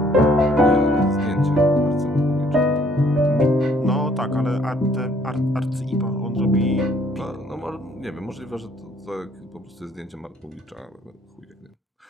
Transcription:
0.00 0.14 D#2 medium
0.00 0.14 A#2 soft
0.00 0.15 D#3 medium
0.00 0.16 G3 medium
0.00 0.54 F4 medium
0.00 0.52 D5 medium
0.14 0.95 D2 medium
0.14 0.93 F#4 medium
0.14 0.93 A4 medium
0.14 0.17 C5 medium
0.14 0.37 C5 medium
0.38 0.57 E5 medium
0.57 0.97 A2 medium
0.57 1.72 D4 medium
0.57 1.55 F4 medium
0.57 1.55 B4 medium
0.57 0.95 F#5 medium
0.99 3.37 G2 soft
1.37 2.13 D3 soft
1.56 2.72 F4 soft
1.56 2.54 B4 soft
1.56 2.59 D5 medium
1.75 2.53 B3 soft
2.15 2.95 D3 soft
2.54 3.37 B3 soft
2.54 3.36 B4 medium
2.54 3.19 D#5 medium
2.97 3.39 D3 soft
3.16 3.37 D5 medium
3.39 4.29 C3 soft
3.39 5.31 D#4 soft
3.39 5.31 G4 soft
3.39 5.31 C5 medium
3.84 4.80 G3 soft
4.31 5.33 C3 soft
4.81 5.91 G3 soft
5.34 6.52 C3 soft
5.92 6.51 G3 soft
6.36 10.30 C2 soft
6.44 10.38 G2 soft
6.53 10.47 G3 soft
6.62 10.55 C4 soft
6.69 10.63 D#4 soft
6.78 10.72 C5 soft

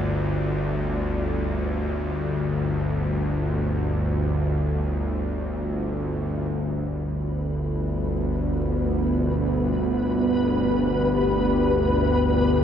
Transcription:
0.00 6.49 G1 medium
0.00 6.49 D2 medium
0.00 6.54 D5 medium
6.47 12.63 G1 medium
6.47 12.63 D2 medium
6.47 12.63 B4 medium
6.52 12.63 B3 medium
7.43 12.63 D4 medium
9.02 12.63 G4 medium
9.02 12.63 D5 medium

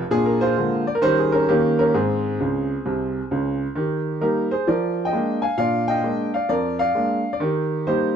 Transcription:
0.11 0.50 A#2 medium
0.11 0.37 D4 medium
0.11 0.26 G#4 loud
0.26 0.40 A#4 medium
0.41 0.84 F4 medium
0.41 0.86 C5 medium
0.57 0.82 D3 soft
0.57 0.82 G#3 soft
0.57 0.83 A#3 soft
0.87 0.95 D5 medium
0.95 1.02 A#4 medium
1.02 1.27 D#3 medium
1.02 1.28 G3 soft
1.02 1.28 C#4 soft
1.02 1.28 G4 medium
1.02 1.17 C5 loud
1.19 1.33 G#4 medium
1.32 1.47 C#4 medium
1.32 1.48 A#4 medium
1.49 1.87 D#3 medium
1.49 1.77 A#3 medium
1.49 1.74 C#4 soft
1.49 1.78 G4 medium
1.79 1.93 C#4 medium
1.79 1.94 A#4 medium
1.94 2.33 G#2 medium
1.94 3.57 C4 medium
1.94 3.60 G#4 medium
2.40 2.74 C#2 medium
2.40 2.74 C#3 medium
2.85 3.19 C2 medium
2.85 3.19 C3 medium
3.31 3.65 C#2 medium
3.31 3.65 C#3 medium
3.75 4.14 D#3 medium
3.75 4.02 G4 soft
4.21 4.46 G3 soft
4.21 4.46 A#3 soft
4.21 4.46 D#4 soft
4.21 4.50 G4 medium
4.21 4.51 A#4 medium
4.51 4.67 G#4 medium
4.51 4.67 C5 medium
4.67 5.06 F3 medium
4.67 5.03 A#4 medium
4.67 5.05 D5 medium
5.05 5.40 D#5 medium
5.05 5.42 G5 medium
5.13 5.38 G#3 soft
5.13 5.38 A#3 soft
5.13 5.38 D4 soft
5.42 5.56 F5 medium
5.42 5.58 G#5 medium
5.58 5.96 A#2 medium
5.58 5.84 D4 soft
5.58 5.86 D5 medium
5.58 5.88 F5 medium
5.88 6.31 D#5 medium
5.88 6.33 G5 medium
6.04 6.29 G#3 soft
6.04 6.29 A#3 soft
6.04 6.29 D4 soft
6.34 6.48 D5 medium
6.34 6.49 F5 medium
6.49 6.88 F2 medium
6.49 6.78 A#4 medium
6.49 6.79 D5 medium
6.79 7.30 D5 medium
6.79 7.33 F5 medium
6.95 7.20 G#3 soft
6.95 7.21 A#3 soft
6.95 7.21 D4 medium
7.33 7.41 D5 medium
7.40 7.79 D#3 medium
7.40 7.67 G4 medium
7.87 8.12 G3 soft
7.87 8.12 A#3 soft
7.87 8.12 D#4 soft
7.87 8.15 G4 medium
7.87 8.16 C5 medium

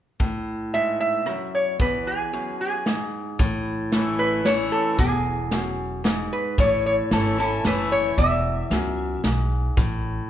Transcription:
0.20 1.21 A2 medium
0.20 kick medium
0.74 1.24 G#2 medium
0.74 0.99 E5 medium
1.01 1.50 E5 medium
1.26 1.77 F#2 medium
1.26 cross-stick medium
1.55 1.81 C#5 medium
1.80 2.33 E2 medium
1.80 2.08 B4 medium
1.80 kick loud
2.07 2.60 G#4 medium
2.33 2.84 F#2 medium
2.61 3.10 G#4 medium
2.86 3.37 G#2 medium
2.86 snare medium
3.39 4.68 A1 medium
3.39 4.40 A2 medium
3.39 kick loud
3.39 closed hi-hat medium
3.92 4.43 E3 medium
3.92 4.44 A3 medium
3.92 4.44 C#4 medium
3.92 4.44 E4 medium
3.92 snare medium
3.92 closed hi-hat medium
4.19 4.47 B4 loud
4.45 4.97 E3 medium
4.45 4.97 A3 medium
4.45 4.97 C#4 medium
4.45 4.98 E4 medium
4.45 4.73 C#5 medium
4.45 snare medium
4.45 closed hi-hat medium
4.72 4.99 A4 medium
4.98 6.27 E1 medium
4.98 5.51 E2 medium
4.98 6.01 G#4 medium
4.98 kick loud
4.98 closed hi-hat medium
5.51 6.02 F#2 medium
5.51 snare medium
5.51 closed hi-hat medium
6.04 6.55 G#2 medium
6.04 snare medium
6.04 closed hi-hat medium
6.33 6.60 B4 medium
6.58 7.01 A1 medium
6.58 7.60 A2 medium
6.58 6.85 C#5 medium
6.58 kick loud
6.58 closed hi-hat medium
6.86 6.93 C#5 medium
7.11 7.57 G#1 medium
7.11 7.37 E3 soft
7.11 7.37 A3 medium
7.11 7.37 C#4 medium
7.11 7.37 E4 medium
7.11 7.39 A4 medium
7.11 snare medium
7.11 closed hi-hat medium
7.38 7.64 C#4 soft
7.38 7.64 E4 soft
7.38 7.64 A4 medium
7.64 8.10 F#1 medium
7.64 8.15 E3 medium
7.64 8.16 A3 medium
7.64 8.16 C#4 medium
7.64 8.16 E4 medium
7.64 7.90 B4 medium
7.64 snare medium
7.64 closed hi-hat medium
7.92 8.18 C#5 medium
8.18 8.61 E1 medium
8.18 8.71 E2 medium
8.18 9.21 E5 loud
8.18 kick loud
8.18 closed hi-hat medium
8.70 9.16 C#2 medium
8.70 9.21 F#2 medium
8.70 snare medium
8.70 closed hi-hat medium
9.24 9.69 B1 medium
9.24 9.75 G#2 medium
9.24 snare medium
9.24 closed hi-hat medium
9.77 10.20 A1 medium
9.77 10.30 A2 medium
9.77 kick loud
9.77 closed hi-hat medium

